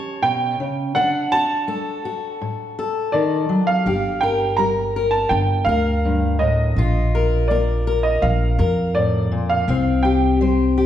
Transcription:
Already playing: E3 C#4 G4 C#5 A5
0.22 B2 G5
0.60 C#3
0.95 D3 D4 F#5
1.32 F#4 A5
1.68 A3 A4
2.05 F#4
2.41 A2
2.79 A4
3.12 D#3 D5
3.49 F#3
3.67 F5
3.86 G1 G2 G4
4.21 A#4 G5
4.57 G3 A#4 A#5
4.96 A#4
5.11 A5
5.29 G1 D3 G5
5.65 D2 A#4 F5
6.05 G2
6.39 A2 D#5
6.76 A#1 A#2 F4
7.15 A#4
7.48 A#3 A#4 D5
7.87 A#4
8.03 D#5
8.22 A#1 F3 F5
8.59 F2 A#4
8.95 A2 D5
9.31 A#2
9.49 F5
9.68 C2 C3 C4
10.03 G4 G5
10.41 G3 C5
10.78 G4

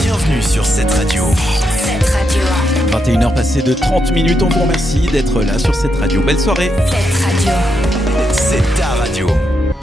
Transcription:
Already playing: F#2 F#3 C#4 G#4 A#4 F5
0.02 closed hi-hat
0.08 closed hi-hat
0.14 closed hi-hat
0.19 G#1 G#3 D#4 A#4 C#5 F#5, closed hi-hat
0.64 closed hi-hat
1.10 D#2, finger snap, closed hi-hat
1.21 G#1
1.33 G#1, kick
1.55 closed hi-hat
1.78 closed hi-hat
2.01 C#2 C#3 C4 C#4 D#4 C5, kick, closed hi-hat, crash
2.46 closed hi-hat
2.58 D#2
2.86 C#2
2.91 D#5, finger snap, closed hi-hat
3.14 C#2 F5, kick
3.37 closed hi-hat
3.60 closed hi-hat
3.66 closed hi-hat
3.72 closed hi-hat
3.77 closed hi-hat
3.82 D#1 D#3 A#3 F#4 F#5, closed hi-hat
4.28 closed hi-hat
4.51 F5, cross-stick, open hi-hat
4.74 finger snap, closed hi-hat
4.96 C#1, kick
5.08 cross-stick
5.19 closed hi-hat
5.42 closed hi-hat
5.48 closed hi-hat
5.53 closed hi-hat
5.59 closed hi-hat
5.64 F#1 F#3 C#4 G#4 A#4, kick, closed hi-hat
6.10 closed hi-hat
6.44 F1
6.56 C#5, finger snap, closed hi-hat
6.78 F#2 D#5, kick
7.01 closed hi-hat
7.24 closed hi-hat
7.29 closed hi-hat
7.35 closed hi-hat
7.41 closed hi-hat
7.46 G#1 G#3 D#4 F#4 C#5 F5, closed hi-hat
7.92 closed hi-hat
8.15 D#5
8.37 D#2 C#5, finger snap, closed hi-hat
8.49 G#1
8.60 G#1, kick
8.83 closed hi-hat
9.06 closed hi-hat
9.28 C#2 C#3 C#4 G#4 C5, kick, closed hi-hat

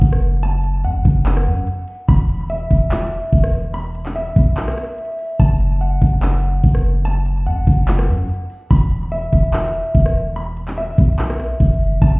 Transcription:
Already playing: F#5 A5
0.02 F#1, kick, closed hi-hat
0.13 cross-stick
0.22 closed hi-hat
0.43 A5, closed hi-hat
0.64 closed hi-hat
0.84 F#2 F#5, closed hi-hat
0.95 F#1
1.05 F#1, kick, closed hi-hat
1.26 clap, closed hi-hat
1.37 cross-stick
1.46 F#2, closed hi-hat
1.67 closed hi-hat
1.88 open hi-hat
2.08 E1 B5, kick, closed hi-hat
2.29 closed hi-hat
2.50 E5, closed hi-hat
2.71 E1, kick, closed hi-hat
2.91 clap, closed hi-hat
3.12 closed hi-hat
3.33 E1, kick, closed hi-hat
3.44 cross-stick
3.53 closed hi-hat
3.74 B5, closed hi-hat
3.95 closed hi-hat
4.06 clap
4.15 E5, closed hi-hat
4.36 B1, kick, closed hi-hat
4.57 clap, closed hi-hat
4.68 cross-stick
4.78 cross-stick, closed hi-hat
4.98 closed hi-hat
5.05 closed hi-hat
5.12 closed hi-hat
5.19 open hi-hat
5.40 F#1 A5, kick, closed hi-hat
5.60 closed hi-hat
5.81 F#5, closed hi-hat
6.02 F#1, kick, closed hi-hat
6.22 clap, closed hi-hat
6.43 closed hi-hat
6.64 F#1, kick, closed hi-hat
6.75 cross-stick
6.84 closed hi-hat
7.05 A5, closed hi-hat
7.26 closed hi-hat
7.46 F#2 F#5, closed hi-hat
7.57 F#1
7.67 F#1, kick, closed hi-hat
7.88 clap, closed hi-hat
7.99 cross-stick
8.09 F#2, closed hi-hat
8.29 closed hi-hat
8.50 open hi-hat
8.71 E1 B5, kick, closed hi-hat
8.92 closed hi-hat
9.12 E5, closed hi-hat
9.33 E1, kick, closed hi-hat
9.53 clap, closed hi-hat
9.74 closed hi-hat
9.95 E1, kick, closed hi-hat
10.06 cross-stick
10.15 closed hi-hat
10.36 B5, closed hi-hat
10.57 closed hi-hat
10.68 clap
10.77 E5, closed hi-hat
10.98 B1, kick, closed hi-hat
11.19 clap, closed hi-hat
11.30 cross-stick
11.40 cross-stick, closed hi-hat
11.60 E1, kick, closed hi-hat
11.67 closed hi-hat
11.74 closed hi-hat
11.81 G#1, open hi-hat
11.92 E1
12.02 F#1 A5, kick, closed hi-hat

